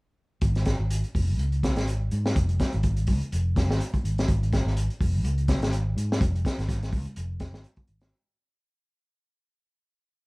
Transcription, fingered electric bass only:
0, 0, Header, 1, 3, 480
1, 0, Start_track
1, 0, Tempo, 480769
1, 427, Time_signature, 4, 2, 24, 8
1, 10251, End_track
2, 0, Start_track
2, 0, Title_t, "Fingered electric bass"
2, 0, Program_c, 0, 33
2, 419, Note_on_c, 0, 32, 86
2, 765, Note_off_c, 0, 32, 0
2, 787, Note_on_c, 0, 32, 68
2, 1014, Note_off_c, 0, 32, 0
2, 1149, Note_on_c, 0, 29, 79
2, 1378, Note_off_c, 0, 29, 0
2, 1378, Note_on_c, 0, 37, 68
2, 1757, Note_off_c, 0, 37, 0
2, 1757, Note_on_c, 0, 32, 77
2, 2078, Note_off_c, 0, 32, 0
2, 2117, Note_on_c, 0, 44, 67
2, 2335, Note_off_c, 0, 44, 0
2, 2360, Note_on_c, 0, 29, 89
2, 2577, Note_off_c, 0, 29, 0
2, 2737, Note_on_c, 0, 32, 80
2, 3074, Note_on_c, 0, 37, 86
2, 3089, Note_off_c, 0, 32, 0
2, 3197, Note_off_c, 0, 37, 0
2, 3322, Note_on_c, 0, 29, 98
2, 3682, Note_off_c, 0, 29, 0
2, 3682, Note_on_c, 0, 32, 75
2, 3782, Note_off_c, 0, 32, 0
2, 4034, Note_on_c, 0, 32, 64
2, 4254, Note_off_c, 0, 32, 0
2, 4279, Note_on_c, 0, 32, 97
2, 4618, Note_off_c, 0, 32, 0
2, 4641, Note_on_c, 0, 32, 80
2, 4863, Note_off_c, 0, 32, 0
2, 4998, Note_on_c, 0, 29, 83
2, 5232, Note_off_c, 0, 29, 0
2, 5232, Note_on_c, 0, 37, 79
2, 5606, Note_off_c, 0, 37, 0
2, 5606, Note_on_c, 0, 32, 70
2, 5921, Note_off_c, 0, 32, 0
2, 5957, Note_on_c, 0, 44, 67
2, 6173, Note_off_c, 0, 44, 0
2, 6198, Note_on_c, 0, 29, 91
2, 6413, Note_off_c, 0, 29, 0
2, 6566, Note_on_c, 0, 32, 73
2, 6916, Note_on_c, 0, 37, 96
2, 6931, Note_off_c, 0, 32, 0
2, 7035, Note_off_c, 0, 37, 0
2, 7159, Note_on_c, 0, 29, 100
2, 7529, Note_off_c, 0, 29, 0
2, 7529, Note_on_c, 0, 32, 78
2, 7622, Note_off_c, 0, 32, 0
2, 7873, Note_on_c, 0, 32, 74
2, 8089, Note_off_c, 0, 32, 0
2, 10251, End_track
3, 0, Start_track
3, 0, Title_t, "Muted fingered electric bass strokes"
3, 3931, Note_on_c, 9, 29, 33
3, 4031, Note_off_c, 9, 29, 0
3, 7759, Note_on_c, 9, 29, 37
3, 7859, Note_off_c, 9, 29, 0
3, 10251, End_track
0, 0, End_of_file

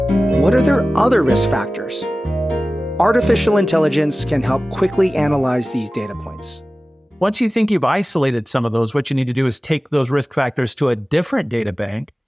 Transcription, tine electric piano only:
0, 0, Header, 1, 2, 480
1, 0, Start_track
1, 0, Key_signature, -4, "major"
1, 0, Tempo, 484653
1, 1271, Time_signature, 4, 2, 24, 8
1, 9963, End_track
2, 0, Start_track
2, 0, Title_t, "Tine electric piano"
2, 0, Program_c, 0, 4
2, 0, Control_c, 0, 64, 127
2, 0, Note_on_c, 0, 68, 49
2, 0, Note_on_c, 0, 73, 46
2, 0, Note_on_c, 0, 77, 58
2, 0, Note_on_c, 0, 84, 50
2, 282, Note_off_c, 0, 68, 0
2, 287, Note_on_c, 0, 67, 50
2, 293, Note_off_c, 0, 84, 0
2, 304, Note_off_c, 0, 73, 0
2, 305, Note_on_c, 0, 70, 45
2, 313, Note_off_c, 0, 77, 0
2, 326, Control_c, 0, 64, 0
2, 326, Note_on_c, 0, 73, 45
2, 348, Note_on_c, 0, 64, 59
2, 485, Control_c, 0, 64, 127
2, 1239, Note_off_c, 0, 67, 0
2, 1248, Note_off_c, 0, 70, 0
2, 1249, Note_on_c, 0, 65, 55
2, 1259, Note_off_c, 0, 73, 0
2, 1269, Note_on_c, 0, 70, 52
2, 1270, Note_off_c, 0, 64, 0
2, 1282, Control_c, 0, 64, 0
2, 1289, Note_on_c, 0, 72, 53
2, 1306, Note_on_c, 0, 75, 70
2, 1470, Control_c, 0, 64, 127
2, 3140, Note_off_c, 0, 65, 0
2, 3150, Note_off_c, 0, 70, 0
2, 3160, Note_off_c, 0, 72, 0
2, 3162, Note_on_c, 0, 67, 47
2, 3169, Note_off_c, 0, 75, 0
2, 3180, Note_on_c, 0, 70, 43
2, 3198, Note_on_c, 0, 73, 48
2, 3201, Control_c, 0, 64, 0
2, 3221, Note_on_c, 0, 77, 53
2, 3370, Control_c, 0, 64, 127
2, 5057, Note_off_c, 0, 67, 0
2, 5066, Note_off_c, 0, 70, 0
2, 5075, Note_off_c, 0, 73, 0
2, 5087, Note_off_c, 0, 77, 0
2, 5121, Control_c, 0, 64, 0
2, 9963, End_track
0, 0, End_of_file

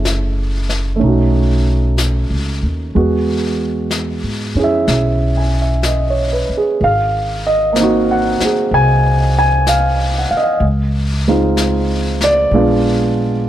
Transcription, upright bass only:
0, 0, Header, 1, 3, 480
1, 0, Start_track
1, 0, Tempo, 964630
1, 1468, Time_signature, 4, 2, 24, 8
1, 3864, Tempo, 953895
1, 6740, End_track
2, 0, Start_track
2, 0, Title_t, "Upright bass"
2, 0, Program_c, 0, 32
2, 0, Note_on_c, 0, 30, 70
2, 483, Note_off_c, 0, 30, 0
2, 503, Note_on_c, 0, 35, 64
2, 1127, Note_off_c, 0, 35, 0
2, 1145, Note_on_c, 0, 37, 45
2, 1296, Note_off_c, 0, 37, 0
2, 1307, Note_on_c, 0, 39, 52
2, 1457, Note_off_c, 0, 39, 0
2, 1472, Note_on_c, 0, 40, 65
2, 2090, Note_off_c, 0, 40, 0
2, 2107, Note_on_c, 0, 44, 43
2, 2256, Note_off_c, 0, 44, 0
2, 2263, Note_on_c, 0, 41, 51
2, 2413, Note_off_c, 0, 41, 0
2, 2426, Note_on_c, 0, 35, 63
2, 3211, Note_off_c, 0, 35, 0
2, 3387, Note_on_c, 0, 32, 70
2, 4171, Note_off_c, 0, 32, 0
2, 4341, Note_on_c, 0, 36, 63
2, 5127, Note_off_c, 0, 36, 0
2, 5291, Note_on_c, 0, 37, 70
2, 6235, Note_off_c, 0, 37, 0
2, 6253, Note_on_c, 0, 34, 66
2, 6740, Note_off_c, 0, 34, 0
2, 6740, End_track
3, 0, Start_track
3, 0, Title_t, "Muted upright bass strokes"
3, 3230, Note_on_c, 9, 29, 31
3, 3280, Note_off_c, 9, 29, 0
3, 4188, Note_on_c, 9, 29, 31
3, 4239, Note_off_c, 9, 29, 0
3, 5143, Note_on_c, 9, 29, 31
3, 5194, Note_off_c, 9, 29, 0
3, 6740, End_track
0, 0, End_of_file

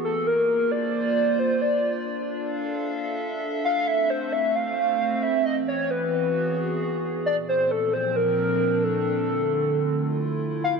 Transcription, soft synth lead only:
0, 0, Header, 1, 2, 480
1, 0, Start_track
1, 0, Tempo, 500000
1, 10367, End_track
2, 0, Start_track
2, 0, Title_t, "Soft synth lead"
2, 0, Program_c, 0, 80
2, 43, Note_on_c, 0, 69, 95
2, 255, Note_on_c, 0, 70, 104
2, 270, Note_off_c, 0, 69, 0
2, 685, Note_on_c, 0, 74, 120
2, 700, Note_off_c, 0, 70, 0
2, 1335, Note_on_c, 0, 72, 102
2, 1350, Note_off_c, 0, 74, 0
2, 1551, Note_on_c, 0, 74, 99
2, 1565, Note_off_c, 0, 72, 0
2, 1984, Note_off_c, 0, 74, 0
2, 3502, Note_on_c, 0, 77, 113
2, 3719, Note_on_c, 0, 76, 112
2, 3733, Note_off_c, 0, 77, 0
2, 3936, Note_on_c, 0, 72, 100
2, 3950, Note_off_c, 0, 76, 0
2, 4151, Note_on_c, 0, 76, 104
2, 4165, Note_off_c, 0, 72, 0
2, 4371, Note_on_c, 0, 77, 113
2, 4385, Note_off_c, 0, 76, 0
2, 5018, Note_on_c, 0, 76, 105
2, 5032, Note_off_c, 0, 77, 0
2, 5231, Note_off_c, 0, 76, 0
2, 5237, Note_on_c, 0, 75, 100
2, 5333, Note_off_c, 0, 75, 0
2, 5453, Note_on_c, 0, 73, 94
2, 5669, Note_on_c, 0, 71, 87
2, 5683, Note_off_c, 0, 73, 0
2, 6534, Note_off_c, 0, 71, 0
2, 6970, Note_on_c, 0, 74, 118
2, 7066, Note_off_c, 0, 74, 0
2, 7188, Note_on_c, 0, 72, 107
2, 7403, Note_on_c, 0, 69, 100
2, 7417, Note_off_c, 0, 72, 0
2, 7616, Note_on_c, 0, 72, 102
2, 7630, Note_off_c, 0, 69, 0
2, 7834, Note_on_c, 0, 70, 102
2, 7848, Note_off_c, 0, 72, 0
2, 8482, Note_on_c, 0, 69, 100
2, 8496, Note_off_c, 0, 70, 0
2, 10209, Note_off_c, 0, 69, 0
2, 10215, Note_on_c, 0, 77, 105
2, 10312, Note_off_c, 0, 77, 0
2, 10367, End_track
0, 0, End_of_file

